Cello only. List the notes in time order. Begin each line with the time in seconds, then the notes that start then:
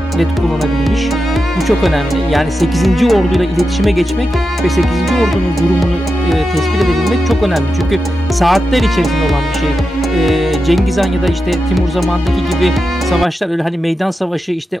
0.37 A#3
0.61 C#4
1.11 D#4
1.36 F4
1.60 D#4
2.10 C#4
2.35 B3
4.33 F4
4.58 D#4
5.08 F4
5.34 C#4
6.08 F#4
8.81 F4
9.06 D#4
9.79 C#4
10.04 F#4
12.27 C#4
12.45 F4
12.52 D#4
12.77 F4
13.02 F#4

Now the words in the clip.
net kullanabilmiş. Bu çok önemli. Yani 8. orduyla iletişime geçmek ve 8. ordunun durumunu e, tespit edebilmek çok önemli. Çünkü saatler içerisinde olan bir şey. E, Cengiz Han ya da işte Timur zamandaki gibi savaşlar öyle hani meydan savaşı işte